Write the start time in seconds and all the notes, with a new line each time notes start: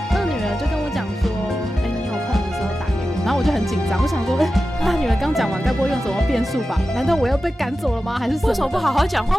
Already playing: D#3 F3 A#3 C4 F4 A#4 D#5 F5 G#5 A#5
0.10 F#1 F5, kick, snare, clap, muted conga, high conga
0.24 D#5, muted conga
0.37 G1, closed hi-hat, high conga, low conga
0.47 F5
0.53 closed hi-hat
0.64 G#1 D#5, kick, closed hi-hat
0.80 closed hi-hat, muted conga
0.92 G#2, closed hi-hat, high conga
1.08 G#2, closed hi-hat
1.22 G#1, kick, snare, clap
1.35 muted conga, high conga
1.48 G#2 F3 A#3 C4 C5, closed hi-hat
1.62 G#2, snare, closed hi-hat, low conga
1.77 G#1 G#4 D#5 G#5, kick, closed hi-hat
1.91 muted conga
1.95 D#5
2.05 G#2, closed hi-hat
2.13 F5
2.20 closed hi-hat
2.27 G5
2.32 D#1 G#5, kick, snare, clap, muted conga, high conga
2.46 muted conga
2.51 F5
2.59 E1, closed hi-hat, high conga, low conga
2.70 D#5
2.75 closed hi-hat
2.88 F1 D#3 G3 G#3 C4 D#4 F4 G4 G5, kick, closed hi-hat, muted conga
3.02 closed hi-hat, muted conga
3.15 F2, closed hi-hat, high conga
3.29 F2, closed hi-hat
3.43 F1, kick, snare, clap
3.57 closed hi-hat, high conga
3.71 F2, closed hi-hat
3.83 F2, snare, closed hi-hat, low conga
3.99 F1 C6, kick, closed hi-hat
4.26 F2 A#5, closed hi-hat
4.40 G#5, closed hi-hat
4.53 A#1 F4 F5, kick, snare, clap, muted conga, high conga
4.68 muted conga
4.80 B1 G#5, closed hi-hat, high conga, low conga
4.94 D#5, closed hi-hat
5.07 C2 E3 A#3 E4 G4 E5 G5, kick, closed hi-hat, muted conga
5.24 closed hi-hat, muted conga
5.35 C3 E3 A#3 D4 E5, closed hi-hat, high conga
5.52 C3, closed hi-hat
5.65 C2, kick, snare, clap
5.79 closed hi-hat, high conga
5.89 G5
5.93 C3, closed hi-hat, low conga
6.06 C3, snare, closed hi-hat, low conga
6.18 C2 E5, kick, closed hi-hat
6.35 closed hi-hat
6.47 C3 G4 C5 G5, closed hi-hat
6.60 D#5, closed hi-hat
6.76 F#1, kick, snare, muted conga, high conga
6.88 E5, muted conga
7.04 G1, mid tom, high conga, low conga
7.18 floor tom
7.31 G#1 F4 F5, kick, closed hi-hat, muted conga
7.47 closed hi-hat
7.60 G#2, closed hi-hat, high conga
7.74 G#2, closed hi-hat
7.87 G#1, kick, closed hi-hat, muted conga
8.01 high conga
8.16 G#2, closed hi-hat
8.29 G#2, closed hi-hat, low conga
8.43 G#1, kick, closed hi-hat, muted conga
8.57 closed hi-hat, muted conga
8.71 G#2, closed hi-hat
8.85 closed hi-hat
8.97 F#1, kick, closed hi-hat, muted conga, high conga
9.13 closed hi-hat
9.26 G1, closed hi-hat, high conga, low conga